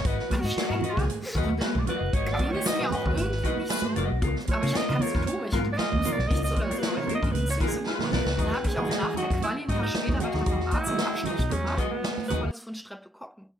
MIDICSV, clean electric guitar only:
0, 0, Header, 1, 3, 480
1, 0, Start_track
1, 0, Tempo, 521286
1, 48, Time_signature, 4, 2, 24, 8
1, 11520, End_track
2, 0, Start_track
2, 0, Title_t, "Clean electric guitar"
2, 0, Program_c, 0, 27
2, 51, Note_on_c, 0, 66, 73
2, 62, Note_on_c, 0, 71, 66
2, 67, Note_on_c, 0, 75, 82
2, 165, Note_off_c, 0, 75, 0
2, 178, Note_off_c, 0, 71, 0
2, 235, Note_off_c, 0, 66, 0
2, 414, Note_on_c, 0, 75, 55
2, 421, Note_on_c, 0, 71, 55
2, 427, Note_on_c, 0, 66, 47
2, 514, Note_off_c, 0, 66, 0
2, 522, Note_off_c, 0, 71, 0
2, 525, Note_on_c, 0, 66, 77
2, 533, Note_on_c, 0, 71, 77
2, 534, Note_off_c, 0, 75, 0
2, 545, Note_on_c, 0, 75, 89
2, 643, Note_off_c, 0, 75, 0
2, 654, Note_off_c, 0, 71, 0
2, 715, Note_off_c, 0, 66, 0
2, 760, Note_on_c, 0, 66, 63
2, 770, Note_on_c, 0, 71, 69
2, 776, Note_on_c, 0, 75, 68
2, 886, Note_off_c, 0, 75, 0
2, 894, Note_off_c, 0, 71, 0
2, 912, Note_off_c, 0, 66, 0
2, 1251, Note_on_c, 0, 66, 84
2, 1258, Note_on_c, 0, 71, 100
2, 1268, Note_on_c, 0, 75, 102
2, 1372, Note_off_c, 0, 75, 0
2, 1382, Note_off_c, 0, 71, 0
2, 1434, Note_off_c, 0, 66, 0
2, 1736, Note_on_c, 0, 66, 83
2, 1742, Note_on_c, 0, 71, 77
2, 1752, Note_on_c, 0, 75, 86
2, 1859, Note_off_c, 0, 75, 0
2, 1874, Note_off_c, 0, 71, 0
2, 1920, Note_off_c, 0, 66, 0
2, 1974, Note_on_c, 0, 66, 91
2, 1983, Note_on_c, 0, 71, 78
2, 1993, Note_on_c, 0, 75, 87
2, 2094, Note_off_c, 0, 75, 0
2, 2104, Note_off_c, 0, 71, 0
2, 2156, Note_off_c, 0, 66, 0
2, 2339, Note_on_c, 0, 75, 61
2, 2348, Note_on_c, 0, 71, 54
2, 2358, Note_on_c, 0, 66, 48
2, 2438, Note_off_c, 0, 66, 0
2, 2448, Note_off_c, 0, 71, 0
2, 2449, Note_on_c, 0, 66, 78
2, 2459, Note_on_c, 0, 71, 78
2, 2460, Note_off_c, 0, 75, 0
2, 2471, Note_on_c, 0, 75, 89
2, 2578, Note_off_c, 0, 75, 0
2, 2593, Note_off_c, 0, 71, 0
2, 2632, Note_off_c, 0, 66, 0
2, 2699, Note_on_c, 0, 66, 65
2, 2708, Note_on_c, 0, 71, 65
2, 2716, Note_on_c, 0, 75, 74
2, 2801, Note_off_c, 0, 75, 0
2, 2815, Note_off_c, 0, 71, 0
2, 2840, Note_off_c, 0, 66, 0
2, 3163, Note_on_c, 0, 66, 83
2, 3177, Note_on_c, 0, 71, 90
2, 3184, Note_on_c, 0, 75, 85
2, 3290, Note_off_c, 0, 75, 0
2, 3300, Note_off_c, 0, 71, 0
2, 3349, Note_off_c, 0, 66, 0
2, 3646, Note_on_c, 0, 66, 85
2, 3656, Note_on_c, 0, 71, 86
2, 3664, Note_on_c, 0, 75, 89
2, 3768, Note_off_c, 0, 75, 0
2, 3782, Note_off_c, 0, 71, 0
2, 3834, Note_off_c, 0, 66, 0
2, 3882, Note_on_c, 0, 59, 76
2, 3894, Note_on_c, 0, 65, 81
2, 3903, Note_on_c, 0, 70, 81
2, 4003, Note_off_c, 0, 70, 0
2, 4012, Note_off_c, 0, 65, 0
2, 4068, Note_off_c, 0, 59, 0
2, 4250, Note_on_c, 0, 70, 66
2, 4260, Note_on_c, 0, 65, 53
2, 4265, Note_on_c, 0, 59, 51
2, 4348, Note_off_c, 0, 59, 0
2, 4359, Note_off_c, 0, 65, 0
2, 4360, Note_on_c, 0, 59, 76
2, 4368, Note_off_c, 0, 70, 0
2, 4370, Note_on_c, 0, 65, 84
2, 4379, Note_on_c, 0, 70, 85
2, 4482, Note_off_c, 0, 70, 0
2, 4496, Note_off_c, 0, 65, 0
2, 4547, Note_off_c, 0, 59, 0
2, 4609, Note_on_c, 0, 59, 65
2, 4620, Note_on_c, 0, 65, 76
2, 4628, Note_on_c, 0, 70, 72
2, 4729, Note_off_c, 0, 70, 0
2, 4739, Note_off_c, 0, 65, 0
2, 4755, Note_off_c, 0, 59, 0
2, 5083, Note_on_c, 0, 59, 96
2, 5093, Note_on_c, 0, 65, 90
2, 5102, Note_on_c, 0, 70, 95
2, 5207, Note_off_c, 0, 70, 0
2, 5222, Note_off_c, 0, 65, 0
2, 5269, Note_off_c, 0, 59, 0
2, 5566, Note_on_c, 0, 59, 86
2, 5576, Note_on_c, 0, 65, 84
2, 5585, Note_on_c, 0, 70, 91
2, 5680, Note_off_c, 0, 70, 0
2, 5693, Note_off_c, 0, 65, 0
2, 5750, Note_off_c, 0, 59, 0
2, 5802, Note_on_c, 0, 59, 74
2, 5811, Note_on_c, 0, 65, 84
2, 5819, Note_on_c, 0, 70, 91
2, 5912, Note_off_c, 0, 70, 0
2, 5929, Note_off_c, 0, 65, 0
2, 5988, Note_off_c, 0, 59, 0
2, 6165, Note_on_c, 0, 70, 62
2, 6175, Note_on_c, 0, 65, 60
2, 6178, Note_on_c, 0, 59, 57
2, 6266, Note_off_c, 0, 59, 0
2, 6275, Note_off_c, 0, 65, 0
2, 6277, Note_on_c, 0, 59, 87
2, 6284, Note_off_c, 0, 70, 0
2, 6286, Note_on_c, 0, 65, 79
2, 6295, Note_on_c, 0, 70, 74
2, 6382, Note_off_c, 0, 70, 0
2, 6396, Note_off_c, 0, 65, 0
2, 6469, Note_off_c, 0, 59, 0
2, 6512, Note_on_c, 0, 59, 63
2, 6523, Note_on_c, 0, 65, 60
2, 6530, Note_on_c, 0, 70, 67
2, 6628, Note_off_c, 0, 70, 0
2, 6640, Note_off_c, 0, 65, 0
2, 6666, Note_off_c, 0, 59, 0
2, 7002, Note_on_c, 0, 59, 88
2, 7010, Note_on_c, 0, 65, 87
2, 7019, Note_on_c, 0, 70, 101
2, 7119, Note_off_c, 0, 70, 0
2, 7133, Note_off_c, 0, 65, 0
2, 7188, Note_off_c, 0, 59, 0
2, 7473, Note_on_c, 0, 59, 85
2, 7485, Note_on_c, 0, 65, 89
2, 7496, Note_on_c, 0, 70, 92
2, 7590, Note_off_c, 0, 70, 0
2, 7606, Note_off_c, 0, 65, 0
2, 7664, Note_off_c, 0, 59, 0
2, 7715, Note_on_c, 0, 66, 81
2, 7724, Note_on_c, 0, 68, 83
2, 7734, Note_on_c, 0, 75, 78
2, 7837, Note_off_c, 0, 75, 0
2, 7849, Note_off_c, 0, 68, 0
2, 7905, Note_off_c, 0, 66, 0
2, 8075, Note_on_c, 0, 75, 56
2, 8087, Note_on_c, 0, 68, 54
2, 8093, Note_on_c, 0, 66, 48
2, 8182, Note_off_c, 0, 66, 0
2, 8189, Note_off_c, 0, 68, 0
2, 8193, Note_on_c, 0, 66, 73
2, 8196, Note_off_c, 0, 75, 0
2, 8200, Note_on_c, 0, 68, 74
2, 8207, Note_on_c, 0, 75, 79
2, 8308, Note_off_c, 0, 75, 0
2, 8320, Note_off_c, 0, 68, 0
2, 8384, Note_off_c, 0, 66, 0
2, 8439, Note_on_c, 0, 66, 59
2, 8446, Note_on_c, 0, 68, 64
2, 8452, Note_on_c, 0, 75, 72
2, 8561, Note_off_c, 0, 75, 0
2, 8572, Note_off_c, 0, 68, 0
2, 8591, Note_off_c, 0, 66, 0
2, 8924, Note_on_c, 0, 66, 92
2, 8935, Note_on_c, 0, 68, 83
2, 8946, Note_on_c, 0, 75, 88
2, 9045, Note_off_c, 0, 75, 0
2, 9055, Note_off_c, 0, 68, 0
2, 9111, Note_off_c, 0, 66, 0
2, 9403, Note_on_c, 0, 66, 77
2, 9414, Note_on_c, 0, 68, 91
2, 9421, Note_on_c, 0, 75, 89
2, 9521, Note_off_c, 0, 75, 0
2, 9535, Note_off_c, 0, 68, 0
2, 9591, Note_off_c, 0, 66, 0
2, 9647, Note_on_c, 0, 66, 76
2, 9652, Note_on_c, 0, 68, 68
2, 9664, Note_on_c, 0, 75, 74
2, 9767, Note_off_c, 0, 75, 0
2, 9779, Note_off_c, 0, 68, 0
2, 9833, Note_off_c, 0, 66, 0
2, 10018, Note_on_c, 0, 75, 70
2, 10030, Note_on_c, 0, 68, 56
2, 10034, Note_on_c, 0, 66, 58
2, 10116, Note_off_c, 0, 66, 0
2, 10127, Note_on_c, 0, 66, 86
2, 10128, Note_off_c, 0, 68, 0
2, 10137, Note_off_c, 0, 75, 0
2, 10139, Note_on_c, 0, 68, 86
2, 10148, Note_on_c, 0, 75, 91
2, 10248, Note_off_c, 0, 75, 0
2, 10260, Note_off_c, 0, 68, 0
2, 10314, Note_off_c, 0, 66, 0
2, 10370, Note_on_c, 0, 66, 67
2, 10381, Note_on_c, 0, 68, 74
2, 10392, Note_on_c, 0, 75, 71
2, 10489, Note_off_c, 0, 75, 0
2, 10502, Note_off_c, 0, 68, 0
2, 10519, Note_off_c, 0, 66, 0
2, 10849, Note_on_c, 0, 66, 81
2, 10858, Note_on_c, 0, 68, 92
2, 10865, Note_on_c, 0, 75, 108
2, 10968, Note_off_c, 0, 75, 0
2, 10979, Note_off_c, 0, 68, 0
2, 11036, Note_off_c, 0, 66, 0
2, 11328, Note_on_c, 0, 66, 75
2, 11340, Note_on_c, 0, 68, 89
2, 11352, Note_on_c, 0, 75, 82
2, 11448, Note_off_c, 0, 75, 0
2, 11461, Note_off_c, 0, 68, 0
2, 11516, Note_off_c, 0, 66, 0
2, 11520, End_track
3, 0, Start_track
3, 0, Title_t, "Muted clean electric guitar strokes"
3, 176, Note_on_c, 9, 29, 45
3, 268, Note_off_c, 9, 29, 0
3, 283, Note_on_c, 9, 29, 44
3, 376, Note_off_c, 9, 29, 0
3, 654, Note_on_c, 9, 29, 55
3, 746, Note_off_c, 9, 29, 0
3, 897, Note_on_c, 9, 29, 40
3, 989, Note_off_c, 9, 29, 0
3, 1009, Note_on_c, 9, 29, 34
3, 1101, Note_off_c, 9, 29, 0
3, 1137, Note_on_c, 9, 29, 46
3, 1229, Note_off_c, 9, 29, 0
3, 1383, Note_on_c, 9, 29, 38
3, 1475, Note_off_c, 9, 29, 0
3, 1497, Note_on_c, 9, 29, 48
3, 1589, Note_off_c, 9, 29, 0
3, 1622, Note_on_c, 9, 29, 53
3, 1715, Note_off_c, 9, 29, 0
3, 1870, Note_on_c, 9, 29, 36
3, 1962, Note_off_c, 9, 29, 0
3, 2105, Note_on_c, 9, 29, 46
3, 2197, Note_off_c, 9, 29, 0
3, 2222, Note_on_c, 9, 29, 43
3, 2314, Note_off_c, 9, 29, 0
3, 2589, Note_on_c, 9, 29, 55
3, 2681, Note_off_c, 9, 29, 0
3, 2812, Note_on_c, 9, 29, 47
3, 2904, Note_off_c, 9, 29, 0
3, 2926, Note_on_c, 9, 29, 33
3, 3018, Note_off_c, 9, 29, 0
3, 3049, Note_on_c, 9, 29, 46
3, 3141, Note_off_c, 9, 29, 0
3, 3301, Note_on_c, 9, 29, 43
3, 3393, Note_off_c, 9, 29, 0
3, 3532, Note_on_c, 9, 29, 44
3, 3624, Note_off_c, 9, 29, 0
3, 3779, Note_on_c, 9, 29, 48
3, 3871, Note_off_c, 9, 29, 0
3, 4014, Note_on_c, 9, 29, 45
3, 4106, Note_off_c, 9, 29, 0
3, 4126, Note_on_c, 9, 29, 40
3, 4218, Note_off_c, 9, 29, 0
3, 4493, Note_on_c, 9, 29, 54
3, 4585, Note_off_c, 9, 29, 0
3, 4740, Note_on_c, 9, 29, 51
3, 4832, Note_off_c, 9, 29, 0
3, 4849, Note_on_c, 9, 29, 40
3, 4942, Note_off_c, 9, 29, 0
3, 4976, Note_on_c, 9, 29, 42
3, 5068, Note_off_c, 9, 29, 0
3, 5218, Note_on_c, 9, 29, 43
3, 5310, Note_off_c, 9, 29, 0
3, 5327, Note_on_c, 9, 29, 48
3, 5419, Note_off_c, 9, 29, 0
3, 5457, Note_on_c, 9, 29, 56
3, 5550, Note_off_c, 9, 29, 0
3, 5691, Note_on_c, 9, 29, 44
3, 5783, Note_off_c, 9, 29, 0
3, 5923, Note_on_c, 9, 29, 42
3, 6015, Note_off_c, 9, 29, 0
3, 6039, Note_on_c, 9, 29, 41
3, 6131, Note_off_c, 9, 29, 0
3, 6393, Note_on_c, 9, 29, 51
3, 6485, Note_off_c, 9, 29, 0
3, 6760, Note_on_c, 9, 29, 38
3, 6852, Note_off_c, 9, 29, 0
3, 6891, Note_on_c, 9, 29, 58
3, 6983, Note_off_c, 9, 29, 0
3, 7130, Note_on_c, 9, 29, 38
3, 7222, Note_off_c, 9, 29, 0
3, 7248, Note_on_c, 9, 29, 50
3, 7340, Note_off_c, 9, 29, 0
3, 7368, Note_on_c, 9, 29, 41
3, 7461, Note_off_c, 9, 29, 0
3, 7601, Note_on_c, 9, 29, 35
3, 7693, Note_off_c, 9, 29, 0
3, 7848, Note_on_c, 9, 29, 38
3, 7940, Note_off_c, 9, 29, 0
3, 7949, Note_on_c, 9, 29, 36
3, 8041, Note_off_c, 9, 29, 0
3, 8319, Note_on_c, 9, 29, 45
3, 8411, Note_off_c, 9, 29, 0
3, 8572, Note_on_c, 9, 29, 40
3, 8664, Note_off_c, 9, 29, 0
3, 8677, Note_on_c, 9, 29, 37
3, 8769, Note_off_c, 9, 29, 0
3, 8810, Note_on_c, 9, 29, 48
3, 8902, Note_off_c, 9, 29, 0
3, 9056, Note_on_c, 9, 29, 36
3, 9148, Note_off_c, 9, 29, 0
3, 9168, Note_on_c, 9, 29, 51
3, 9260, Note_off_c, 9, 29, 0
3, 9301, Note_on_c, 9, 29, 42
3, 9394, Note_off_c, 9, 29, 0
3, 9532, Note_on_c, 9, 29, 50
3, 9624, Note_off_c, 9, 29, 0
3, 9778, Note_on_c, 9, 29, 46
3, 9870, Note_off_c, 9, 29, 0
3, 9900, Note_on_c, 9, 29, 34
3, 9992, Note_off_c, 9, 29, 0
3, 10259, Note_on_c, 9, 29, 56
3, 10351, Note_off_c, 9, 29, 0
3, 10500, Note_on_c, 9, 29, 43
3, 10592, Note_off_c, 9, 29, 0
3, 10608, Note_on_c, 9, 29, 31
3, 10700, Note_off_c, 9, 29, 0
3, 10735, Note_on_c, 9, 29, 47
3, 10827, Note_off_c, 9, 29, 0
3, 10979, Note_on_c, 9, 29, 38
3, 11071, Note_off_c, 9, 29, 0
3, 11088, Note_on_c, 9, 29, 40
3, 11181, Note_off_c, 9, 29, 0
3, 11215, Note_on_c, 9, 29, 31
3, 11307, Note_off_c, 9, 29, 0
3, 11459, Note_on_c, 9, 29, 41
3, 11520, Note_off_c, 9, 29, 0
3, 11520, End_track
0, 0, End_of_file